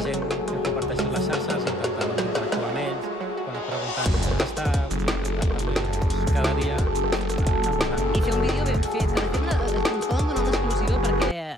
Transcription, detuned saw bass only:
Already playing: F#1
0.82 C#2
1.33 F#1
1.67 F#2
2.18 C#2
2.52 C#2
4.06 F#1
4.91 F#1
6.27 C#2
6.78 F#1
7.12 F#1
7.98 F#1
9.00 F#1
9.34 C#2
9.51 F#1
10.36 F#1

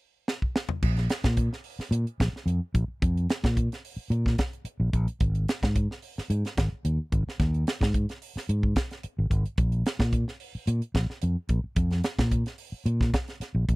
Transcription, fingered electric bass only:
0.83 A#1
1.24 A#2
1.79 muted fingered electric bass stroke
1.91 A#2
2.20 A#1
2.33 muted fingered electric bass stroke
2.46 F2
2.74 A#1
2.88 muted fingered electric bass stroke
3.02 F2
3.44 A#2
3.97 muted fingered electric bass stroke
4.10 A#2
4.65 muted fingered electric bass stroke
4.80 A#1
4.93 A#1
5.21 G#1
5.62 G#2
6.18 muted fingered electric bass stroke
6.30 G#2
6.57 G#1
6.72 muted fingered electric bass stroke
6.85 D#2
7.12 G#1
7.27 muted fingered electric bass stroke
7.40 D#2
7.81 G#2
8.36 muted fingered electric bass stroke
8.49 G#2
9.04 muted fingered electric bass stroke
9.18 G#1
9.30 G#1
9.58 A#1
9.99 A#2
10.55 muted fingered electric bass stroke
10.67 A#2
10.94 A#1
11.10 muted fingered electric bass stroke
11.23 F2
11.49 A#1
11.64 muted fingered electric bass stroke
11.77 F2
12.19 A#2
12.72 muted fingered electric bass stroke
12.86 A#2
13.40 muted fingered electric bass stroke
13.55 A#1
13.69 A#1

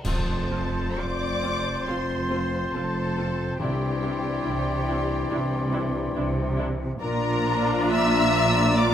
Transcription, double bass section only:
0.04 F1
0.98 F1
1.86 F1
2.73 F1
3.59 C2
4.46 C2
5.30 C2
6.15 C2
7.01 A#1

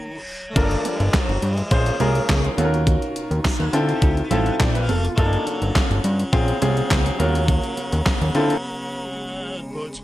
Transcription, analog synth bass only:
0.56 G1
1.00 G1
1.29 G1
1.43 G2
1.71 A#1
2.00 C2
2.29 C#2
2.58 D#2
3.31 D#2
3.60 D#2
3.73 D3
4.02 D2
4.31 A1
4.60 A#1
4.89 F1
5.18 G1
5.62 G1
5.91 G1
6.04 G2
6.33 A#1
6.62 C2
6.91 C#2
7.20 D#2
7.93 D#2
8.21 D#2
8.35 D3

